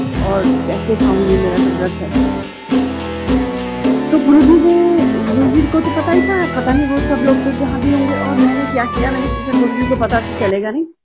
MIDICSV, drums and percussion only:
0, 0, Header, 1, 2, 480
1, 0, Start_track
1, 0, Tempo, 568720
1, 846, Time_signature, 4, 2, 24, 8
1, 8868, End_track
2, 0, Start_track
2, 0, Title_t, "Drums"
2, 128, Note_on_c, 9, 36, 110
2, 130, Note_on_c, 9, 51, 73
2, 213, Note_off_c, 9, 36, 0
2, 215, Note_off_c, 9, 51, 0
2, 361, Note_on_c, 9, 54, 87
2, 369, Note_on_c, 9, 51, 82
2, 372, Note_on_c, 9, 38, 120
2, 446, Note_off_c, 9, 54, 0
2, 453, Note_off_c, 9, 51, 0
2, 457, Note_off_c, 9, 38, 0
2, 605, Note_on_c, 9, 54, 70
2, 610, Note_on_c, 9, 51, 72
2, 689, Note_off_c, 9, 54, 0
2, 694, Note_off_c, 9, 51, 0
2, 840, Note_on_c, 9, 49, 102
2, 843, Note_on_c, 9, 38, 127
2, 847, Note_on_c, 9, 36, 97
2, 924, Note_off_c, 9, 49, 0
2, 928, Note_off_c, 9, 38, 0
2, 932, Note_off_c, 9, 36, 0
2, 1089, Note_on_c, 9, 36, 106
2, 1094, Note_on_c, 9, 51, 67
2, 1095, Note_on_c, 9, 54, 78
2, 1173, Note_off_c, 9, 36, 0
2, 1178, Note_off_c, 9, 51, 0
2, 1180, Note_off_c, 9, 54, 0
2, 1323, Note_on_c, 9, 51, 97
2, 1326, Note_on_c, 9, 38, 122
2, 1331, Note_on_c, 9, 54, 101
2, 1407, Note_off_c, 9, 51, 0
2, 1410, Note_off_c, 9, 38, 0
2, 1415, Note_off_c, 9, 54, 0
2, 1561, Note_on_c, 9, 54, 79
2, 1566, Note_on_c, 9, 51, 71
2, 1646, Note_off_c, 9, 54, 0
2, 1650, Note_off_c, 9, 51, 0
2, 1808, Note_on_c, 9, 36, 106
2, 1810, Note_on_c, 9, 51, 107
2, 1813, Note_on_c, 9, 38, 115
2, 1813, Note_on_c, 9, 54, 76
2, 1892, Note_off_c, 9, 36, 0
2, 1894, Note_off_c, 9, 51, 0
2, 1897, Note_off_c, 9, 54, 0
2, 1898, Note_off_c, 9, 38, 0
2, 2050, Note_on_c, 9, 51, 80
2, 2134, Note_off_c, 9, 51, 0
2, 2286, Note_on_c, 9, 51, 110
2, 2289, Note_on_c, 9, 38, 120
2, 2293, Note_on_c, 9, 54, 90
2, 2370, Note_off_c, 9, 51, 0
2, 2373, Note_off_c, 9, 38, 0
2, 2377, Note_off_c, 9, 54, 0
2, 2529, Note_on_c, 9, 51, 83
2, 2535, Note_on_c, 9, 54, 75
2, 2613, Note_off_c, 9, 51, 0
2, 2620, Note_off_c, 9, 54, 0
2, 2768, Note_on_c, 9, 36, 105
2, 2771, Note_on_c, 9, 51, 105
2, 2775, Note_on_c, 9, 38, 119
2, 2782, Note_on_c, 9, 54, 28
2, 2852, Note_off_c, 9, 36, 0
2, 2856, Note_off_c, 9, 51, 0
2, 2859, Note_off_c, 9, 38, 0
2, 2866, Note_off_c, 9, 54, 0
2, 3010, Note_on_c, 9, 51, 72
2, 3012, Note_on_c, 9, 54, 78
2, 3094, Note_off_c, 9, 51, 0
2, 3096, Note_off_c, 9, 54, 0
2, 3239, Note_on_c, 9, 51, 88
2, 3242, Note_on_c, 9, 38, 115
2, 3246, Note_on_c, 9, 54, 101
2, 3323, Note_off_c, 9, 51, 0
2, 3327, Note_off_c, 9, 38, 0
2, 3330, Note_off_c, 9, 54, 0
2, 3477, Note_on_c, 9, 51, 70
2, 3491, Note_on_c, 9, 54, 77
2, 3561, Note_off_c, 9, 51, 0
2, 3576, Note_off_c, 9, 54, 0
2, 3716, Note_on_c, 9, 51, 98
2, 3720, Note_on_c, 9, 38, 114
2, 3723, Note_on_c, 9, 36, 107
2, 3729, Note_on_c, 9, 54, 70
2, 3801, Note_off_c, 9, 51, 0
2, 3804, Note_off_c, 9, 38, 0
2, 3808, Note_off_c, 9, 36, 0
2, 3814, Note_off_c, 9, 54, 0
2, 3962, Note_on_c, 9, 51, 77
2, 3968, Note_on_c, 9, 54, 27
2, 4046, Note_off_c, 9, 51, 0
2, 4052, Note_off_c, 9, 54, 0
2, 4201, Note_on_c, 9, 54, 81
2, 4206, Note_on_c, 9, 38, 61
2, 4285, Note_off_c, 9, 54, 0
2, 4290, Note_off_c, 9, 38, 0
2, 4443, Note_on_c, 9, 45, 91
2, 4449, Note_on_c, 9, 54, 67
2, 4527, Note_off_c, 9, 45, 0
2, 4534, Note_off_c, 9, 54, 0
2, 4563, Note_on_c, 9, 43, 88
2, 4647, Note_off_c, 9, 43, 0
2, 4678, Note_on_c, 9, 57, 52
2, 4682, Note_on_c, 9, 36, 104
2, 4763, Note_off_c, 9, 57, 0
2, 4767, Note_off_c, 9, 36, 0
2, 4804, Note_on_c, 9, 54, 68
2, 4888, Note_off_c, 9, 54, 0
2, 5053, Note_on_c, 9, 54, 25
2, 5137, Note_off_c, 9, 54, 0
2, 5162, Note_on_c, 9, 54, 103
2, 5166, Note_on_c, 9, 57, 57
2, 5170, Note_on_c, 9, 38, 102
2, 5246, Note_off_c, 9, 54, 0
2, 5251, Note_off_c, 9, 57, 0
2, 5254, Note_off_c, 9, 38, 0
2, 5395, Note_on_c, 9, 54, 71
2, 5479, Note_off_c, 9, 54, 0
2, 5517, Note_on_c, 9, 54, 31
2, 5602, Note_off_c, 9, 54, 0
2, 5633, Note_on_c, 9, 54, 29
2, 5645, Note_on_c, 9, 36, 105
2, 5646, Note_on_c, 9, 57, 57
2, 5718, Note_off_c, 9, 54, 0
2, 5729, Note_off_c, 9, 36, 0
2, 5730, Note_off_c, 9, 57, 0
2, 5753, Note_on_c, 9, 54, 33
2, 5838, Note_off_c, 9, 54, 0
2, 5879, Note_on_c, 9, 54, 67
2, 5884, Note_on_c, 9, 36, 91
2, 5964, Note_off_c, 9, 54, 0
2, 5968, Note_off_c, 9, 36, 0
2, 6113, Note_on_c, 9, 54, 88
2, 6132, Note_on_c, 9, 57, 61
2, 6135, Note_on_c, 9, 38, 118
2, 6197, Note_off_c, 9, 54, 0
2, 6216, Note_off_c, 9, 57, 0
2, 6220, Note_off_c, 9, 38, 0
2, 6349, Note_on_c, 9, 54, 67
2, 6434, Note_off_c, 9, 54, 0
2, 6485, Note_on_c, 9, 36, 81
2, 6570, Note_off_c, 9, 36, 0
2, 6598, Note_on_c, 9, 57, 61
2, 6603, Note_on_c, 9, 36, 99
2, 6683, Note_off_c, 9, 57, 0
2, 6687, Note_off_c, 9, 36, 0
2, 6711, Note_on_c, 9, 54, 70
2, 6796, Note_off_c, 9, 54, 0
2, 6844, Note_on_c, 9, 54, 29
2, 6928, Note_off_c, 9, 54, 0
2, 6961, Note_on_c, 9, 54, 22
2, 7046, Note_off_c, 9, 54, 0
2, 7071, Note_on_c, 9, 54, 92
2, 7075, Note_on_c, 9, 57, 53
2, 7078, Note_on_c, 9, 38, 98
2, 7156, Note_off_c, 9, 54, 0
2, 7159, Note_off_c, 9, 57, 0
2, 7162, Note_off_c, 9, 38, 0
2, 7322, Note_on_c, 9, 54, 75
2, 7406, Note_off_c, 9, 54, 0
2, 7447, Note_on_c, 9, 54, 27
2, 7531, Note_off_c, 9, 54, 0
2, 7561, Note_on_c, 9, 57, 59
2, 7563, Note_on_c, 9, 36, 109
2, 7568, Note_on_c, 9, 54, 29
2, 7646, Note_off_c, 9, 57, 0
2, 7647, Note_off_c, 9, 36, 0
2, 7652, Note_off_c, 9, 54, 0
2, 7696, Note_on_c, 9, 54, 30
2, 7781, Note_off_c, 9, 54, 0
2, 7802, Note_on_c, 9, 54, 70
2, 7804, Note_on_c, 9, 36, 89
2, 7886, Note_off_c, 9, 54, 0
2, 7889, Note_off_c, 9, 36, 0
2, 8039, Note_on_c, 9, 54, 71
2, 8040, Note_on_c, 9, 57, 54
2, 8043, Note_on_c, 9, 38, 110
2, 8124, Note_off_c, 9, 54, 0
2, 8124, Note_off_c, 9, 57, 0
2, 8128, Note_off_c, 9, 38, 0
2, 8279, Note_on_c, 9, 54, 67
2, 8285, Note_on_c, 9, 36, 74
2, 8364, Note_off_c, 9, 54, 0
2, 8370, Note_off_c, 9, 36, 0
2, 8404, Note_on_c, 9, 36, 75
2, 8489, Note_off_c, 9, 36, 0
2, 8519, Note_on_c, 9, 57, 59
2, 8524, Note_on_c, 9, 36, 101
2, 8604, Note_off_c, 9, 57, 0
2, 8609, Note_off_c, 9, 36, 0
2, 8633, Note_on_c, 9, 54, 63
2, 8718, Note_off_c, 9, 54, 0
2, 8765, Note_on_c, 9, 54, 26
2, 8849, Note_off_c, 9, 54, 0
2, 8868, End_track
0, 0, End_of_file